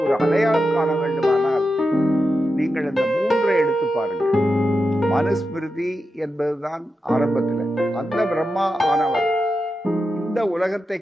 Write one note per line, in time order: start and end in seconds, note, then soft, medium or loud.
0.06 0.11 G#4 medium
0.19 1.19 E3 medium
0.19 1.19 D4 medium
0.19 1.19 G#4 medium
0.19 0.52 A4 loud
0.54 1.25 A#4 loud
1.23 1.80 G4 loud
1.78 2.43 D#4 medium
1.92 2.91 D#3 medium
1.92 2.92 G3 soft
1.92 2.92 C4 medium
2.96 3.31 C5 loud
3.30 4.16 A#4 loud
4.20 4.32 G4 medium
4.33 5.33 G#2 medium
4.33 5.33 F#3 medium
4.33 5.33 C4 medium
4.33 4.98 G#4 medium
5.02 5.34 A#4 medium
7.08 8.08 A#2 medium
7.08 7.75 D4 medium
7.08 8.09 A4 soft
7.08 7.74 A#4 medium
7.77 7.87 F4 medium
7.77 7.85 C5 medium
8.12 8.78 F4 medium
8.12 8.83 D5 medium
8.80 9.14 A#4 medium
8.80 9.16 G5 loud
9.14 9.68 A4 medium
9.14 9.67 F5 medium
9.84 10.33 F3 medium
9.84 10.34 G#3 soft
9.84 10.34 D#4 medium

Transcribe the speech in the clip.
ஒரு அடையாளம் காண வேண்டுமானால் நீங்கள் இந்த மூன்றை எடுத்து பாருங்கள். மனுஸ்மிருதி என்பதுதான் ஆரம்பத்தில். அந்த பிரம்மா ஆனவர் இந்த உலகத்தை